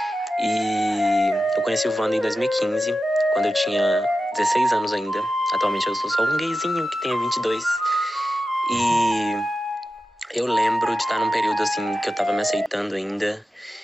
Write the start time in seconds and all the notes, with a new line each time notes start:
Already playing: G#5
0.12 F#5
0.29 F5
0.62 F#5
0.97 F5
1.32 D#5
1.68 C#5
2.03 C5
2.21 A#4
2.38 C5
2.70 C#5
3.02 D#5
3.36 F5
3.52 C#5
3.70 D#5
4.01 F5
4.19 F#5
4.34 A#5
5.07 C6
6.10 F6
6.43 E6
7.11 C6
7.46 E6
7.63 F6
7.79 D#6
8.14 C#6
8.47 C6
8.79 A#5
9.11 G#5
10.48 A#5
10.84 G#5
11.01 C6
11.17 A#5
11.51 G#5
11.84 G5
12.20 F5
12.41 D#5
12.57 E5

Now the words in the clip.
E eu conheci o Wanda em 2015, quando eu tinha 16 anos ainda. Atualmente eu sou só um gayzinho que tenha 22. E eu lembro de estar num período assim que eu tava me aceitando ainda